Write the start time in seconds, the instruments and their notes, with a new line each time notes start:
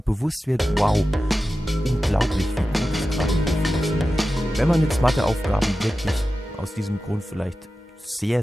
0.59 wobble bass G#1, synth drone G#3, synth bell G#4, kick, closed hi-hat
0.77 cross-stick, closed hi-hat, tambourine
0.87 kick, tambourine
0.95 closed hi-hat
1.06 synth drone D#4 B4
1.13 synth bell D#4, kick
1.31 snare, closed hi-hat
1.41 synth drone A#4, tambourine
1.49 closed hi-hat
1.67 wobble bass G#1, synth bell G#4, closed hi-hat
1.86 closed hi-hat
2.03 kick, closed hi-hat
2.21 synth bell D#4, cross-stick, closed hi-hat
2.30 kick, tambourine
2.40 closed hi-hat
2.57 wobble bass G#1, kick
2.75 synth bell G#4, snare, closed hi-hat
2.93 snare, closed hi-hat
3.02 kick
3.12 closed hi-hat
3.20 kick, cross-stick
3.28 synth bell D#4, closed hi-hat, tambourine
3.47 wobble bass G#1, kick, closed hi-hat
3.65 cross-stick, closed hi-hat, tambourine
3.74 kick, tambourine
3.82 synth bell G#4, closed hi-hat
4.01 kick
4.18 snare, closed hi-hat
4.28 tambourine
4.36 synth bell D#4, closed hi-hat
4.54 wobble bass G#1, closed hi-hat
4.73 closed hi-hat
4.90 kick, closed hi-hat
5.08 cross-stick, closed hi-hat, tambourine
5.18 kick, tambourine
5.27 closed hi-hat
5.44 kick
5.62 snare, closed hi-hat
5.80 snare, closed hi-hat
5.89 kick
5.98 closed hi-hat
6.07 kick, cross-stick
6.16 closed hi-hat, tambourine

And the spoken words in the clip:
bewusst wird, wow, unglaublich, wie gut es gerade hier funktioniert. Wenn man jetzt Matheaufgaben wirklich aus diesem Grund vielleicht sehr,